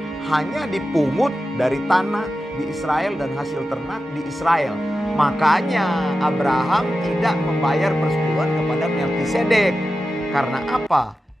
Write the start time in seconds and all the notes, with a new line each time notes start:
Already playing: D#3 G#3 C#4 A#4
3.68 D#3
4.40 G#4
4.64 G#3
4.98 A#3
5.56 F#3 D#4
6.49 F3
7.42 D#3
8.80 F3
9.27 F#3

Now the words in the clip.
hanya dipungut dari tanah di Israel dan hasil ternak di Israel. Makanya Abraham tidak membayar persepuluhan kepada Melkisedek. Karena apa?